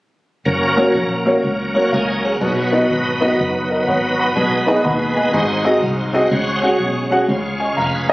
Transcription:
0.45 fingered electric bass F#1, tonewheel organ F#3 A#3 C#4 A#4
0.77 upright piano A#3 C#4 F#4 C#5
0.95 fingered electric bass A#1
1.26 upright piano A#3 C#4 F#4 C#5
1.44 fingered electric bass C#2
1.74 upright piano A#3 C#4 F#4 C#5, tonewheel organ C#5 F#5
1.92 fingered electric bass C#2, upright piano A#4 F5, tonewheel organ D#5 G#5
2.24 upright piano G#4 C#5, tonewheel organ C#5 F#5
2.41 fingered electric bass B1, upright piano B2, tonewheel organ F#3 B3 D#4 A#4
2.47 tonewheel organ B4
2.72 upright piano B3 D#4 F#4 D#5
2.90 fingered electric bass G#1
3.21 upright piano B3 D#4 F#4 D#5
3.39 fingered electric bass F#1
3.70 upright piano A#4 D#5
3.87 fingered electric bass G#1, upright piano C#5 F#5
4.19 upright piano F#5 B5
4.36 fingered electric bass B1, upright piano B2, tonewheel organ G#3 B3 D#4 B4
4.66 upright piano B3 D#4 G#4 D#5
4.85 fingered electric bass D#2, upright piano F#5 B5
5.16 upright piano D#5 G#5
5.33 fingered electric bass G#1, upright piano G#2, tonewheel organ G#3 D#4 F#4 C5
5.64 upright piano C4 F#4 G#4 D#5, tonewheel organ A#4 D#5
5.82 fingered electric bass C2, tonewheel organ C5 F5
6.13 upright piano C4 F#4 G#4 D#5, tonewheel organ C5 F#5
6.31 fingered electric bass C#2, upright piano C#3, tonewheel organ G#3 C#4 F#4 C#5
6.62 upright piano C#4 F#4 G#4 F#5
6.80 fingered electric bass B1
7.10 upright piano C#4 F#4 G#4 F#5
7.28 fingered electric bass C#2, upright piano C#3, tonewheel organ G#3 C#4 F4 C5
7.35 tonewheel organ C#5
7.60 upright piano D#5 G#5
7.77 fingered electric bass F1, tonewheel organ B4 F5, upright piano F5 A#5
8.08 tonewheel organ C#5, upright piano G#5

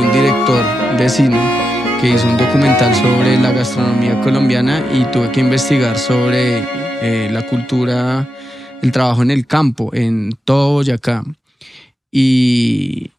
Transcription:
Already playing: grand piano C#2, viola F4, violin F5
0.00 grand piano G#3 F4 G#4, cello C5, violin C6
0.27 grand piano G#3 F4 G#4, cello C#5, violin C#6
0.53 grand piano C2, viola D#4, cello D#5, violin D#6
0.79 grand piano A3 F4 C5
1.06 grand piano A3 F4 C5
1.31 grand piano A#1, viola C#4, cello F4, violin F5 C#6
1.58 grand piano A#3 F4 C#5
1.84 grand piano A#3 F4 C#5, cello G#4, violin G#5
2.10 grand piano F#2, viola D#4, cello A#4, violin A#5 D#6
2.38 grand piano A#3 F#4 D#5, cello G#4, violin G#5
2.65 grand piano A#3 F#4 D#5, cello F#4, violin F#5
2.91 grand piano G#2, viola C#4, cello F4, violin F5 C#6
3.20 grand piano G#3 F4 C#5, cello D#4, violin D#5
3.48 grand piano G#3 F4 C#5, cello C#4, violin C#5
3.77 grand piano G#2, cello C4, viola D#4, violin C5 F#5
4.06 grand piano G#3 F#4 D#5
4.36 grand piano G#3 F#4 D#5
4.64 grand piano C#2, cello C#4, violin C#5 F5, viola C#5
4.72 grand piano C#3
4.79 grand piano G#3
4.86 grand piano F4
4.93 grand piano C#5
5.00 grand piano F5

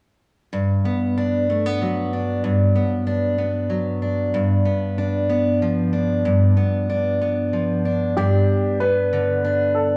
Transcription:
0.53 steel-string acoustic guitar G2
0.85 steel-string acoustic guitar B3
1.17 steel-string acoustic guitar D4
1.50 steel-string acoustic guitar A3
1.66 steel-string acoustic guitar B3
1.82 steel-string acoustic guitar F#3
2.13 steel-string acoustic guitar D4
2.44 steel-string acoustic guitar G2
2.76 steel-string acoustic guitar B3
3.07 steel-string acoustic guitar D4
3.38 steel-string acoustic guitar B3
3.70 steel-string acoustic guitar F#3
4.02 steel-string acoustic guitar D4
4.34 steel-string acoustic guitar G2
4.65 steel-string acoustic guitar B3
4.98 steel-string acoustic guitar D4
5.29 steel-string acoustic guitar B3
5.62 steel-string acoustic guitar F3
5.93 steel-string acoustic guitar D4
6.25 steel-string acoustic guitar G2
6.57 steel-string acoustic guitar B3
6.89 steel-string acoustic guitar D4
7.21 steel-string acoustic guitar B3
7.53 steel-string acoustic guitar F3
7.85 steel-string acoustic guitar D4
8.17 steel-string acoustic guitar G2 D4, grand piano G4
8.80 steel-string acoustic guitar B3, grand piano B4
9.13 steel-string acoustic guitar D3
9.44 steel-string acoustic guitar D4
9.75 grand piano A4

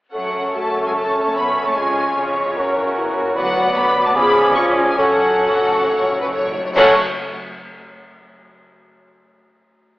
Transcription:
0.12 double bass section F#2, harp F#2, cello section F#3, bassoon A3, viola section C#4 A4, clarinet C#4, violin section A4 C#5 F#5, french horn section A4, cor anglais C#5, flute section C#6
0.36 harp C#3
0.55 cello section A3, french horn section F#4, harp A4, violin section A5
0.77 harp C#4
0.86 cello section G#3, violin section G#5
0.95 harp F#2, cello section A3, french horn section C#4, violin section A5
1.17 harp C#3
1.25 cello section A3, violin section A5
1.36 cello section B3, violin section B5
1.57 harp C#4
1.66 cello section A3, violin section A5
1.77 harp F2, double bass section F2, bassoon G#3, cello section G#3, viola section F4, violin section G#4 G#5
1.98 harp F3
2.18 cello section C#3, harp G#4, violin section C#5
2.38 harp C#4
2.57 double bass section E2, harp E2, bassoon F#3, viola section F#4, violin section A#4, cor anglais A#4
2.76 harp E3
2.96 french horn section E4, harp F#4
3.17 harp A#3
3.35 double bass section D2, harp D3, cello section F#3, clarinet B3, viola section B3, french horn section F#4, cor anglais B4, violin section B4 D5 F#5, flute section D6
3.56 harp D4
3.76 cello section B3, harp F#4, violin section B5
3.96 harp B3
4.05 cello section A3, violin section A5
4.15 double bass section C#2, harp C#3, bassoon F3, cello section B3, viola section C#4 F4, clarinet C#4, violin section G#4 B5, cor anglais G#4, french horn section G#4
4.36 harp C#4
4.55 cello section C#4, french horn section F4, harp F4, violin section C#6
4.77 harp G#3
4.88 cello section G#3, violin section G#5
4.97 timpani F#2, double bass section F#2, harp F#2, bassoon F#3, cello section F#3, viola section F#4, violin section A4 C#5 F#5, french horn section A4, cor anglais A4, flute section C#6
5.06 timpani F#2
5.15 timpani F#2
5.21 timpani F#2, harp C#3
5.40 timpani F#2, harp F#4, violin section A4
5.48 timpani F#2
5.56 timpani F#2
5.64 timpani F#2, harp A3
5.72 timpani F#2
5.80 timpani F#2
5.85 timpani F#2, harp F#2, violin section C#5
5.95 timpani F#2
6.05 timpani F#2
6.10 timpani F#2, harp C#3
6.20 timpani F#2, violin section B4
6.29 timpani F#2, harp F#4, violin section C#5
6.37 timpani F#2
6.46 timpani F#2
6.55 timpani F#2, harp A3
6.63 timpani F#2, violin section C#5
6.71 harp F#2 F#3, violin section A4
6.75 double bass section F#2, timpani F#2, bassoon F#3, cello section F#3, french horn section A3 C#4, harp A3 F#4 C#5, viola section C#4 F#4, clarinet C#4, cor anglais A4, violin section C#5 F#5, flute section C#6, concert bass drum, crash
6.82 harp F#5

